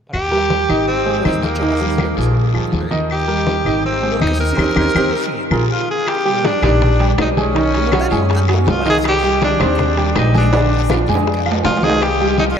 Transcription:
0.13 upright bass D#2, tenor saxophone G4, high conga, long guiro, claves
0.31 grand piano G3 G4 A#4, high conga
0.50 high conga, short guiro
0.69 upright bass G#1, grand piano D#3 D#4 D#5, high conga, short guiro, claves
0.87 tenor saxophone C4, high conga, long guiro
1.06 grand piano G#3 G#4 C5, high conga
1.24 upright bass D#2, grand piano D#3 D#4 D#5, tenor saxophone C4, high conga, short guiro, claves
1.43 tenor saxophone A#3, high conga, short guiro
1.61 grand piano D#3 D#4 D#5, high conga, long guiro
1.80 grand piano G3 G4 A#4, high conga
1.98 high conga, short guiro, claves
2.17 upright bass A#1, grand piano F3 F4 G#4, high conga, short guiro
2.35 high conga, long guiro
2.54 upright bass D2, grand piano F3 F4 G#4, high conga, claves
2.72 upright bass D#2, high conga, short guiro
2.91 grand piano D#3 D#4 D#5, high conga, short guiro
3.10 tenor saxophone G4, high conga, long guiro, claves
3.28 grand piano G3 G4 A#4, high conga
3.47 high conga, short guiro
3.65 upright bass G#1, grand piano D#3 D#4 D#5, high conga, short guiro, claves
3.84 tenor saxophone C4, high conga, long guiro
4.03 grand piano G#3 G#4 C5, high conga
4.21 upright bass D#2, grand piano D#3 D#4 D#5, tenor saxophone D#4, high conga, short guiro, claves
4.40 tenor saxophone A#4, short guiro
4.57 upright bass D#2, grand piano C4 D#4 G4, high conga, long guiro, claves
4.76 upright bass D#2, grand piano C4 D#4 G4, high conga, long guiro, claves
4.95 upright bass D#2, grand piano C4 D#4 G4, high conga, long guiro, claves
5.51 upright bass A#1, grand piano F4 G#4 A#4, high conga, long guiro, claves
5.72 tenor saxophone F4
5.91 tenor saxophone G#4
6.07 tenor saxophone G4, high bongo, high conga, high timbale, long guiro, claves
6.25 grand piano G3 G4 G5, high conga
6.44 tenor saxophone D4, high bongo, high conga, high timbale, low timbale, short guiro
6.62 upright bass A#1, grand piano D#3 G4 D5, tenor saxophone D4, high conga, low conga, high timbale, short guiro, claves
6.82 high bongo, high conga, low conga, long guiro
7.00 grand piano G3 G4 G5, high conga, high timbale
7.18 upright bass B1, tenor saxophone D#4, high bongo, low bongo, high conga, high timbale, low timbale, short guiro, claves
7.37 grand piano G#3 G#4 G#5, tenor saxophone C#4, high conga, short guiro
7.55 grand piano D#3 D#4 D#5, high bongo, high conga, high timbale, long guiro
7.74 high conga, high timbale
7.92 grand piano F#3 F#4 F#5, high bongo, high conga, high timbale, low timbale, short guiro, claves
8.11 upright bass F#2, grand piano G#3 G#4 G#5, high bongo, high conga, short guiro
8.29 high bongo, high conga, high timbale, long guiro
8.48 grand piano F#3 F#4 F#5, high bongo, high conga, high timbale, claves
8.66 upright bass C2, high bongo, low bongo, high conga, low timbale, short guiro
8.70 tenor saxophone F4
8.85 grand piano D#3 D#4 D#5, high bongo, high conga, high timbale, short guiro
8.90 tenor saxophone G#4
9.04 high bongo, high conga, high timbale, long guiro, claves
9.08 tenor saxophone G4
9.23 grand piano G3 G4 G5, high conga
9.41 tenor saxophone D4, high bongo, high conga, high timbale, low timbale, short guiro
9.59 upright bass D#2, grand piano D#3 C4 C5, tenor saxophone D4, high conga, low conga, high timbale, short guiro, claves
9.78 high bongo, high conga, low conga, long guiro
9.97 grand piano G3 G4 G5, high conga, high timbale
10.16 upright bass A#1, tenor saxophone D#4, high bongo, low bongo, high conga, high timbale, low timbale, short guiro, claves
10.34 grand piano G#3 G#4 G#5, tenor saxophone D4, high conga, short guiro
10.53 grand piano D3 D4 D5, high bongo, high conga, high timbale, long guiro
10.71 high conga
10.90 grand piano F3 F4 F5, high bongo, high conga, high timbale, short guiro, claves
11.08 upright bass F2, grand piano G#3 G#4 G#5, high bongo, high conga, short guiro
11.15 high timbale
11.27 high bongo, high conga, long guiro
11.45 grand piano F3 F4 F5, high bongo, high conga, claves
11.52 low timbale
11.64 upright bass C2, tenor saxophone F4, high bongo, low bongo, high conga, low timbale, short guiro
11.77 low timbale
11.82 grand piano D#3 D#4 D#5, tenor saxophone G#4, high bongo, high conga, short guiro
11.90 low timbale
12.01 tenor saxophone G4, high bongo, high conga, high timbale, long guiro, claves
12.20 grand piano G3 G4 G5, high conga
12.38 tenor saxophone D#4, high bongo, high conga, high timbale, low timbale, short guiro
12.51 tenor saxophone F4

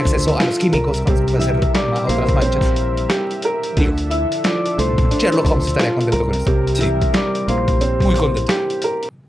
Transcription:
Already playing: upright piano D3 F3 A3 D4 E4, analog synth pad F3 D4 A4 E5, vibraphone C5 C6
0.05 fingered electric bass D2, kick, closed hi-hat
0.28 closed hi-hat
0.40 upright piano F4, finger snap, snare, closed hi-hat
0.61 closed hi-hat
0.73 fingered electric bass C2, analog synth pad G3 C4 A#4 E5, upright piano A#4, closed hi-hat
0.94 closed hi-hat
1.07 fingered electric bass C2, upright piano C3, kick, closed hi-hat
1.28 closed hi-hat
1.39 upright piano E3, vibraphone E5 E6, closed hi-hat
1.62 kick, closed hi-hat
1.73 upright piano G3, vibraphone D5 D6, finger snap, snare, closed hi-hat
1.96 closed hi-hat
2.07 fingered electric bass A#1, upright piano A#3, vibraphone C5 C6, closed hi-hat
2.28 kick, closed hi-hat
2.42 upright piano C4, closed hi-hat
2.61 kick, snare, closed hi-hat
2.76 closed hi-hat
2.97 closed hi-hat
3.09 upright piano G4, finger snap, snare, closed hi-hat
3.31 closed hi-hat
3.42 upright piano A#4, closed hi-hat
3.63 closed hi-hat
3.77 fingered electric bass D2, upright piano D3, analog synth pad F3 D4 A4, kick, closed hi-hat
3.98 closed hi-hat
4.10 upright piano E4, vibraphone E5 E6, closed hi-hat
4.32 closed hi-hat
4.44 upright piano F3, vibraphone D5 D6, finger snap, snare, closed hi-hat
4.66 closed hi-hat
4.78 fingered electric bass C2, upright piano A3, vibraphone C5 C6, closed hi-hat
4.98 kick, closed hi-hat
5.11 upright piano D4, closed hi-hat
5.32 closed hi-hat
5.45 fingered electric bass D2, kick, closed hi-hat
5.67 closed hi-hat
5.79 upright piano F4, finger snap, snare, closed hi-hat
6.01 closed hi-hat
6.12 fingered electric bass C2, analog synth pad G3 C4 A#4, upright piano A#4, closed hi-hat
6.33 closed hi-hat
6.47 fingered electric bass C2, upright piano C3, kick, closed hi-hat
6.67 closed hi-hat
6.78 upright piano E3, vibraphone E5 E6, closed hi-hat
7.01 kick, closed hi-hat
7.13 upright piano G3, vibraphone D5 D6, finger snap, snare, closed hi-hat
7.35 closed hi-hat
7.48 fingered electric bass A#1, upright piano A#3, vibraphone C5 C6, closed hi-hat
7.68 kick, closed hi-hat
7.81 upright piano C4, closed hi-hat
8.00 kick, closed hi-hat
8.16 closed hi-hat
8.37 closed hi-hat
8.48 upright piano G4, finger snap, snare, closed hi-hat
8.70 closed hi-hat
8.82 upright piano A#4, closed hi-hat
9.03 closed hi-hat

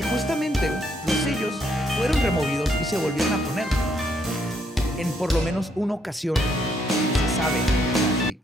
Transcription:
0.01 picked electric bass C2, steel-string acoustic guitar C3 D#3 G3 D#4 G4, clean electric guitar G5, open hi-hat
0.29 open hi-hat
0.54 steel-string acoustic guitar D#3 G3 D#4 G4, clean electric guitar G5, kick, open hi-hat
0.81 steel-string acoustic guitar D#4 G4, clean electric guitar A5, open hi-hat
0.85 steel-string acoustic guitar G3
1.07 picked electric bass C2, steel-string acoustic guitar D#3 G3 D#4, clean electric guitar G5, snare, open hi-hat
1.11 steel-string acoustic guitar G4
1.34 steel-string acoustic guitar G3 D#4 G4, clean electric guitar D#5, open hi-hat
1.60 picked electric bass C2, steel-string acoustic guitar C3 D#3 G3 D#4 G4, open hi-hat
1.86 clean electric guitar D#5, open hi-hat
2.13 picked electric bass D#2, steel-string acoustic guitar D#3 A#3 D#4 G4, clean electric guitar F5, kick, open hi-hat
2.40 clean electric guitar D#5, open hi-hat
2.65 steel-string acoustic guitar D#3 A#3 D#4 G4, kick, open hi-hat
2.70 clean electric guitar F5
2.92 steel-string acoustic guitar A#3 D#4 G4, snare, open hi-hat
3.18 picked electric bass D#2, steel-string acoustic guitar D#3 A#3 D#4 G4, snare, open hi-hat
3.22 clean electric guitar D#5
3.44 steel-string acoustic guitar A#3 D#4 G4, open hi-hat
3.60 clean electric guitar C5
3.70 picked electric bass D#2, steel-string acoustic guitar D#3 A#3 D#4 G4, kick, open hi-hat
3.98 clean electric guitar D5, open hi-hat
4.24 picked electric bass A#1, steel-string acoustic guitar A#2 D3 A#3 D4 F4, open hi-hat
4.51 open hi-hat
4.76 steel-string acoustic guitar D3 A#3 D4 F4, kick, open hi-hat
5.02 steel-string acoustic guitar A#3 D4 F4, open hi-hat
5.30 kick, crash
6.36 picked electric bass B1, overdriven electric guitar B2 F#3 B3 D#4, clean electric guitar D#5, kick, open hi-hat
6.63 overdriven electric guitar B2 F#3 B3 D#4
6.89 overdriven electric guitar B2 F#3 B3 D#4, snare, open hi-hat
7.15 picked electric bass B1, overdriven electric guitar B2 F#3 B3 D#4, clean electric guitar E5, kick
7.42 overdriven electric guitar B2 F#3 B3 D#4, clean electric guitar F#5, open hi-hat
7.68 picked electric bass B1, overdriven electric guitar B2 F#3 B3 D#4, kick
7.94 overdriven electric guitar B2 F#3 B3 D#4, snare, open hi-hat
8.20 overdriven electric guitar B2 F#3 B3 D#4, clean electric guitar A5

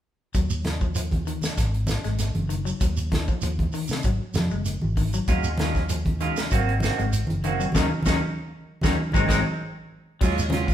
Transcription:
0.34 fingered electric bass D#2, clean electric guitar F#3, kick, closed hi-hat, shekere
0.50 fingered electric bass D#2, shekere
0.65 snare, closed hi-hat, high conga
0.81 clean electric guitar F3, kick, shekere
0.95 clean electric guitar F3, closed hi-hat, shekere
1.11 kick, closed hi-hat, high conga
1.26 clean electric guitar D#3, closed hi-hat, shekere
1.42 snare, closed hi-hat, high conga, shekere
1.57 fingered electric bass G#1, muted clean electric guitar stroke, kick, snare, closed hi-hat, shekere
1.74 closed hi-hat
1.87 snare, closed hi-hat, high conga, shekere
2.04 fingered electric bass G#1, clean electric guitar G#3, snare, closed hi-hat, shekere
2.18 snare, closed hi-hat, shekere
2.35 fingered electric bass F#1, closed hi-hat, high conga
2.49 clean electric guitar D#3, closed hi-hat, shekere
2.65 clean electric guitar F#3, shekere
2.81 fingered electric bass D#2, clean electric guitar F#3, kick, closed hi-hat, shekere
2.97 closed hi-hat, shekere
3.12 clean electric guitar D#3, kick, snare, closed hi-hat, high conga
3.28 clean electric guitar F3, kick, shekere
3.41 fingered electric bass D#2, clean electric guitar F3, closed hi-hat, shekere
3.59 kick, closed hi-hat, high conga
3.72 clean electric guitar D#3, open hi-hat, shekere
3.88 fingered electric bass C3, snare, shekere
4.03 fingered electric bass G#1, clean electric guitar F#3, kick, closed hi-hat, shekere
4.34 fingered electric bass F2, snare, closed hi-hat, high conga, shekere
4.50 fingered electric bass F#1, clean electric guitar G#3, shekere
4.65 closed hi-hat, shekere
4.81 fingered electric bass G#1, high conga
4.97 clean electric guitar D#3, kick, open hi-hat, shekere
5.13 clean electric guitar F#3, closed hi-hat, shekere
5.28 fingered electric bass D#2, clean electric guitar F#3 G#3 C#4 F4, kick, closed hi-hat, shekere
5.44 fingered electric bass D#2, shekere
5.58 clean electric guitar D#3 F#3 G#3 C#4 F4, snare, closed hi-hat, high conga
5.75 clean electric guitar F3, kick, snare, shekere
5.89 clean electric guitar F3, closed hi-hat, shekere
6.05 kick, closed hi-hat, high conga
6.20 clean electric guitar D#3 F#3 G#3 C#4 F4, closed hi-hat, shekere
6.37 snare, closed hi-hat, shekere
6.51 fingered electric bass G#1, clean electric guitar D#3 F#3 A#3 C4 F#4, kick, closed hi-hat, shekere
6.69 closed hi-hat
6.80 clean electric guitar D#3 A#3 C4 F#4, closed hi-hat, high conga, shekere
6.84 snare
6.98 fingered electric bass G#1, clean electric guitar G#3, closed hi-hat, shekere
7.13 closed hi-hat, shekere
7.27 fingered electric bass F#1, closed hi-hat, high conga
7.44 clean electric guitar D#3 A#3 C4 F#4, closed hi-hat, shekere
7.60 clean electric guitar F#3, shekere
7.72 fingered electric bass D#2, clean electric guitar C#3 D#3 F#3 A#3 C#4 D#4, kick, high conga, shekere
7.76 snare
8.03 fingered electric bass D#2, clean electric guitar D#3 F#3 D#4, kick, high conga, shekere
8.07 clean electric guitar C#3 A#3 C#4, snare
8.81 fingered electric bass D#2, clean electric guitar C#3 D#3 F#3 A#3 C#4 D#4, kick, snare, high conga, shekere
9.12 fingered electric bass G#1, clean electric guitar D#3 F#3 G#3 C4 D#4, kick, high conga, shekere
9.27 fingered electric bass G#1, clean electric guitar D#3 F#3 G#3 C4 D#4, kick, snare, high conga, shekere
10.21 fingered electric bass D#2, clean electric guitar F#3 G#3 C#4 F4, tine electric piano F#3 G#3 C#4 F4, kick, crash, shekere
10.38 closed hi-hat, shekere
10.50 clean electric guitar C#3 F#3 C#4 F4, tine electric piano F#3 G#3 C#4 F4, muted clean electric guitar stroke, snare, closed hi-hat, high conga
10.67 muted clean electric guitar stroke, kick, closed hi-hat, shekere

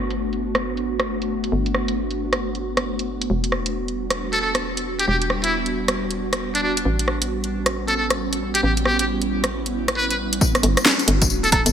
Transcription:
Already playing: fm bass G1, ambient pad A3 B3 D4 F#4
0.10 closed hi-hat
0.33 closed hi-hat
0.55 cross-stick, closed hi-hat
0.77 closed hi-hat
1.00 cross-stick, closed hi-hat
1.22 closed hi-hat
1.44 closed hi-hat
1.52 fm bass G1
1.66 closed hi-hat
1.74 cross-stick
1.88 closed hi-hat
2.11 closed hi-hat
2.33 cross-stick, closed hi-hat
2.55 closed hi-hat
2.77 cross-stick, closed hi-hat
2.99 closed hi-hat
3.22 closed hi-hat
3.30 fm bass E1, ambient pad G3 D4 F#4
3.44 closed hi-hat
3.52 cross-stick
3.66 closed hi-hat
3.88 closed hi-hat
4.10 cross-stick, closed hi-hat
4.33 muted trumpet A4, closed hi-hat
4.41 muted trumpet A4
4.55 cross-stick, closed hi-hat
4.77 closed hi-hat
4.99 muted trumpet G4, closed hi-hat
5.08 fm bass E1, muted trumpet G4
5.22 closed hi-hat
5.30 cross-stick
5.44 muted trumpet E4, closed hi-hat
5.66 closed hi-hat
5.88 cross-stick, closed hi-hat
6.11 closed hi-hat
6.33 cross-stick, closed hi-hat
6.55 muted trumpet D4, closed hi-hat
6.63 muted trumpet D4
6.77 closed hi-hat
6.85 fm bass A1, ambient pad G3 B3 C#4
6.99 closed hi-hat
7.08 cross-stick
7.22 closed hi-hat
7.44 closed hi-hat
7.66 cross-stick, closed hi-hat
7.88 muted trumpet A4, closed hi-hat
7.96 muted trumpet A4
8.10 cross-stick, closed hi-hat
8.33 closed hi-hat
8.55 muted trumpet G4, closed hi-hat
8.63 fm bass A1, ambient pad E4, muted trumpet G4
8.77 closed hi-hat
8.85 muted trumpet G4, cross-stick
8.99 muted trumpet G4, closed hi-hat
9.22 closed hi-hat
9.44 cross-stick, closed hi-hat
9.66 closed hi-hat
9.88 cross-stick, closed hi-hat
9.97 muted trumpet B4
10.11 muted trumpet B4, closed hi-hat
10.33 closed hi-hat
10.41 ambient pad A3 B3 D4 F#4, kick, tambourine
10.55 cross-stick, closed hi-hat, tambourine
10.63 fm bass G1, open hi-hat
10.77 cross-stick, closed hi-hat, tambourine
10.86 snare, tambourine
10.99 closed hi-hat, tambourine
11.08 fm bass G1, open hi-hat
11.22 kick, closed hi-hat, tambourine
11.30 fm bass D1, tambourine
11.44 muted trumpet A4, closed hi-hat, tambourine
11.52 muted trumpet A4, kick, open hi-hat, high woodblock
11.66 fm bass G1, closed hi-hat, tambourine

